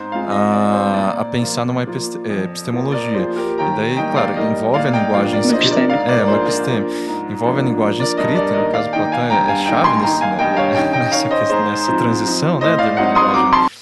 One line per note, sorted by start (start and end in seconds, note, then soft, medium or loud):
0.00 0.13 G#2 medium
0.00 0.13 C5 medium
0.12 0.50 G#3 soft
0.12 0.50 C4 soft
0.12 0.51 F4 soft
0.12 0.33 F5 medium
0.32 0.53 D#5 medium
0.52 0.93 G#3 soft
0.52 0.93 C4 soft
0.52 0.93 F4 soft
0.52 0.74 D5 medium
0.73 0.96 C5 medium
0.94 1.40 A#2 soft
0.94 2.90 D5 medium
1.41 1.83 F3 soft
1.41 1.83 A#3 soft
1.41 1.83 F4 soft
1.87 2.26 F3 soft
1.87 2.26 A#3 soft
1.87 2.26 F4 soft
2.30 2.71 F2 soft
2.73 3.13 F3 soft
2.73 3.13 A#3 soft
2.73 3.13 F4 soft
2.92 3.14 A#4 medium
2.92 3.15 D5 medium
3.15 3.55 F3 soft
3.15 3.55 A#3 soft
3.15 3.56 F4 soft
3.15 3.36 G#4 soft
3.15 3.37 C5 medium
3.36 3.57 G4 soft
3.36 3.58 A#4 medium
3.58 3.98 D#2 medium
3.58 3.95 G5 medium
3.58 3.98 A#5 medium
3.96 4.34 G3 soft
3.96 4.35 A#3 soft
3.96 4.35 D#4 soft
3.96 4.17 D#5 medium
3.96 4.17 G5 medium
4.16 4.36 D5 medium
4.16 4.37 F5 medium
4.36 4.73 G3 soft
4.36 4.73 A#3 soft
4.36 4.73 D#4 soft
4.36 4.73 A#4 medium
4.36 4.75 D#5 medium
4.74 5.14 A#2 medium
4.74 4.94 D5 medium
4.74 4.94 F5 medium
4.93 5.13 D#5 medium
4.93 5.14 G5 medium
5.14 5.51 F3 soft
5.14 5.51 A#3 soft
5.14 5.51 D4 soft
5.14 5.31 D5 medium
5.14 5.34 F5 medium
5.33 5.52 A#4 medium
5.33 5.53 D5 medium
5.52 5.89 F3 soft
5.52 5.89 A#3 soft
5.52 5.89 D4 soft
5.52 5.72 C5 soft
5.52 5.73 D#5 medium
5.71 5.90 A#4 medium
5.71 5.89 D5 medium
5.89 6.29 G#2 medium
5.89 6.07 D5 medium
5.89 6.10 F5 medium
6.08 6.28 A#4 medium
6.08 6.29 D5 medium
6.28 6.65 F3 soft
6.28 6.65 A#3 soft
6.28 6.65 D4 soft
6.28 6.47 G#4 medium
6.28 6.48 C5 medium
6.46 7.60 F4 medium
6.46 7.63 A#4 medium
6.68 7.03 F3 soft
6.68 7.03 A#3 soft
6.68 7.03 D4 soft
7.07 7.44 G#2 medium
7.45 7.80 F3 soft
7.45 7.80 A#3 soft
7.45 7.80 D4 medium
7.83 8.16 F3 soft
7.83 8.17 A#3 soft
7.83 8.17 D4 soft
8.00 8.17 A#4 medium
8.00 8.19 D5 medium
8.17 8.55 G2 medium
8.17 8.35 A#4 medium
8.17 8.37 D#5 medium
8.35 8.53 A#4 medium
8.35 8.55 D5 medium
8.54 8.92 D#3 soft
8.54 8.92 A#3 soft
8.54 8.92 D#4 medium
8.54 8.74 A#4 medium
8.54 8.75 D#5 medium
8.74 8.94 D5 medium
8.74 8.95 F5 medium
8.93 9.29 D#3 soft
8.93 9.29 A#3 soft
8.93 9.29 D#4 medium
8.93 9.13 D#5 medium
8.93 9.13 G5 medium
9.12 9.31 F5 medium
9.12 9.31 G#5 medium
9.30 9.67 G2 medium
9.30 9.48 G5 medium
9.30 9.49 A#5 loud
9.48 9.66 F5 medium
9.48 9.67 G#5 loud
9.66 10.02 D#3 soft
9.66 10.02 A#3 soft
9.66 10.02 D#4 medium
9.66 9.85 D#5 medium
9.66 9.85 G5 medium
9.84 10.04 G#5 medium
9.84 10.04 C6 loud
10.03 10.38 D#3 soft
10.03 10.38 A#3 soft
10.03 10.39 D#4 medium
10.03 10.22 G5 medium
10.03 10.23 A#5 medium
10.21 10.39 F5 medium
10.21 10.40 G#5 loud
10.39 10.76 G2 medium
10.39 10.57 D#5 medium
10.39 10.58 G5 loud
10.56 10.75 C#5 medium
10.56 10.76 F5 medium
10.75 11.10 D#3 soft
10.75 11.11 C#4 soft
10.75 11.11 D#4 medium
10.75 10.93 D#5 medium
10.75 10.92 G5 loud
10.93 11.12 D#5 medium
10.93 11.13 G5 loud
11.12 11.47 D#3 soft
11.12 11.48 C#4 soft
11.12 11.48 D#4 soft
11.12 11.31 C#5 medium
11.12 11.32 F5 medium
11.31 11.48 C5 medium
11.31 11.50 D#5 loud
11.50 11.87 G#2 medium
11.50 12.40 G#4 medium
11.50 12.44 C5 medium
11.88 12.22 F3 medium
11.88 12.22 C4 soft
11.88 12.22 D#4 medium
12.26 12.59 F3 soft
12.26 12.60 C4 soft
12.26 12.60 D#4 medium
12.61 12.98 A2 medium
12.61 12.79 C5 medium
12.61 12.80 D#5 loud
12.79 12.97 D5 medium
12.79 12.98 F5 loud
12.97 13.33 F#3 medium
12.97 13.33 C4 medium
12.97 13.33 D#4 medium
12.97 13.16 D#5 medium
12.97 13.16 F#5 medium
13.15 13.34 C6 medium
13.15 13.35 D#6 loud
13.34 13.68 F#3 medium
13.34 13.68 C4 medium
13.34 13.68 D#4 medium
13.34 13.53 A#5 medium
13.34 13.53 D6 loud
13.53 13.68 A5 medium
13.53 13.68 C6 loud